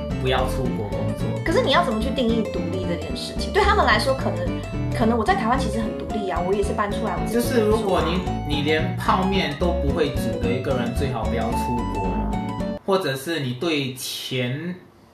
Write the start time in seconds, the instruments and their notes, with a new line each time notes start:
Already playing: steel-string acoustic guitar D5
0.10 upright bass C2, steel-string acoustic guitar D3 F3 C4 D4 A4 E5
0.27 steel-string acoustic guitar D5
0.37 upright bass F1, steel-string acoustic guitar D3 F3 C4 D4 A4 C5
0.64 upright bass G1, steel-string acoustic guitar D3 F3 C4 D4 A4
0.91 upright bass A1, steel-string acoustic guitar C#3 E3 A3 C#4 G4 C#5
1.08 steel-string acoustic guitar D5
1.18 upright bass A#1, steel-string acoustic guitar C#3 E3 A3 C#4 G4 C#5
1.36 steel-string acoustic guitar A4
1.46 upright bass A1, steel-string acoustic guitar C#3 E3 A3 C#4 G4
1.64 steel-string acoustic guitar C#5
1.73 upright bass C#2, steel-string acoustic guitar C#3 E3 A3 C#4 G4
1.91 steel-string acoustic guitar E5
2.01 upright bass D2, steel-string acoustic guitar D3 F3 C4 D4 A4
2.17 muted upright bass stroke
2.28 upright bass F2, steel-string acoustic guitar D3 F3 C4 D4 A4 D5
2.45 steel-string acoustic guitar C5
2.54 upright bass G2, steel-string acoustic guitar D3 F3 C4 D4 A4
2.73 steel-string acoustic guitar D5
2.82 upright bass F2, steel-string acoustic guitar D3 F3 C4 D4 A4
3.01 steel-string acoustic guitar E5
3.09 upright bass E2, steel-string acoustic guitar E3 A#3 D4 G4
3.36 upright bass C#2, steel-string acoustic guitar E3 A#3 D4 G4 D5
3.55 steel-string acoustic guitar C5
3.63 upright bass D2, steel-string acoustic guitar E3 A#3 D4 G4
3.82 steel-string acoustic guitar D5
3.91 upright bass A#1, steel-string acoustic guitar E3 A#3 D4 G4
4.09 steel-string acoustic guitar E5
4.18 upright bass A1, steel-string acoustic guitar D3 G3 D4 E4 A4 D5
4.36 steel-string acoustic guitar C5
4.45 upright bass G1, steel-string acoustic guitar D3 G3 D4 E4 A4 D5
4.63 steel-string acoustic guitar E5
4.72 upright bass E1, steel-string acoustic guitar D3 G3 D4 E4 A4
4.92 steel-string acoustic guitar D5
5.00 upright bass E2, steel-string acoustic guitar D3 G3 D4 E4 A4
5.27 upright bass D2, steel-string acoustic guitar D3 F3 C4 D4 A4
5.31 steel-string acoustic guitar C5
5.54 upright bass C2, steel-string acoustic guitar D3 F3 C4 D4 A4
5.58 steel-string acoustic guitar C5
5.73 steel-string acoustic guitar C#5
5.81 upright bass C#2, steel-string acoustic guitar C#3 G#3 B3 F4 G#4
6.08 upright bass F2, steel-string acoustic guitar C#3 G#3 B3 F4 G#4 F5
6.35 upright bass F#2, steel-string acoustic guitar C#3 E3 A3 C#4 F#4 F#5
6.51 steel-string acoustic guitar E5, muted upright bass stroke
6.62 upright bass E2, steel-string acoustic guitar C#3 E3 A3 C#4 F#4
6.89 upright bass C#2, steel-string acoustic guitar C#3 E3 A3 C#4 F#4 C#5
7.07 steel-string acoustic guitar F#5
7.17 upright bass F#1, steel-string acoustic guitar C#3 E3 A3 C#4 F#4
7.33 steel-string acoustic guitar D5, muted upright bass stroke
7.43 upright bass A1, steel-string acoustic guitar C#3 E3 A3 C#4 F#4 C#5
7.71 upright bass E2, steel-string acoustic guitar C#3 E3 A3 C#4 F#4 A4
7.89 steel-string acoustic guitar C#5
7.97 upright bass C#2, steel-string acoustic guitar C#3 E3 A3 C#4 F#4 B4
8.15 steel-string acoustic guitar A4
8.25 upright bass A1, steel-string acoustic guitar C#3 E3 A3 C#4 F#4 F#5
8.51 upright bass G#1, steel-string acoustic guitar D#3 F#3 C4 D#4 G#4 G#5
8.68 steel-string acoustic guitar F#5
8.78 upright bass A#1, steel-string acoustic guitar D#3 F#3 C4 D#4 G#4
9.05 upright bass C2, steel-string acoustic guitar D#3 F#3 C4 D#4 G#4 D#5
9.22 steel-string acoustic guitar G#5
9.32 upright bass D#2, steel-string acoustic guitar D#3 F#3 C4 D#4 G#4
9.48 steel-string acoustic guitar D#5, muted upright bass stroke
9.60 upright bass C#2, steel-string acoustic guitar C#3 F#3 B3 C#4 F#4 C#5
9.87 upright bass F#2, steel-string acoustic guitar C#3 F#3 B3 C#4 F#4 B4
10.03 steel-string acoustic guitar D5, muted upright bass stroke
10.15 upright bass A2, steel-string acoustic guitar C#3 F#3 B3 C#4 F#4 C#5
10.30 steel-string acoustic guitar B4, muted upright bass stroke
10.42 upright bass G#2, steel-string acoustic guitar C#3 F#3 B3 C#4 F#4 E5
10.69 upright bass F#2, steel-string acoustic guitar C#3 E3 A3 C#4 F#4 F#5
10.86 steel-string acoustic guitar E5
10.96 upright bass E2, steel-string acoustic guitar C#3 E3 A3 C#4 F#4
11.11 muted upright bass stroke
11.23 upright bass D2, steel-string acoustic guitar C#3 E3 A3 C#4 F#4 C#5
11.41 steel-string acoustic guitar F#5
11.50 upright bass C#2, steel-string acoustic guitar C#3 E3 A3 C#4 F#4 A5
11.77 upright bass F#1, steel-string acoustic guitar C#3 F#3 A3 D4 F#4 B5
11.95 steel-string acoustic guitar A5
12.04 upright bass G#1, steel-string acoustic guitar C#3 F#3 A3 D4 F#4
12.30 upright bass A1, steel-string acoustic guitar C#3 F#3 A3 D4 F#4 F#5
12.49 steel-string acoustic guitar B5
12.58 upright bass F#1, steel-string acoustic guitar C#3 F#3 A3 D4 F#4 D5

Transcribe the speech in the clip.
不要出国工作。可是你要怎么去定义独立这件事情？对他们来说，可能可能我在台湾其实很独立啊，我也是搬出来我自己、啊。就是如果你你连泡面都不会煮的一个人，最好不要出国，或者是你对钱